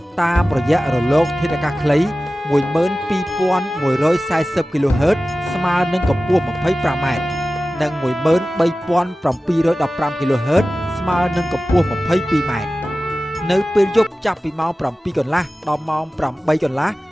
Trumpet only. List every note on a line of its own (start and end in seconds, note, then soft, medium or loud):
0.37 1.70 F4 medium
1.68 1.80 G#4 medium
1.79 1.90 F4 medium
1.88 1.98 E4 medium
1.97 2.08 F4 medium
2.07 3.78 G#4 medium
3.77 4.63 A4 medium
4.91 5.00 F4 medium
4.98 5.08 G#4 medium
5.07 6.05 F4 medium
6.06 7.76 F4 medium
7.75 7.83 E4 medium
7.81 7.92 F4 medium
7.90 9.18 E4 medium
9.46 10.54 D4 medium
10.58 11.15 E4 medium
11.13 11.72 F4 medium
11.70 12.26 A4 medium
12.27 12.57 A4 medium
12.56 12.86 G#4 medium
12.84 13.40 A4 medium
13.39 13.98 G#4 medium
13.96 14.07 A4 medium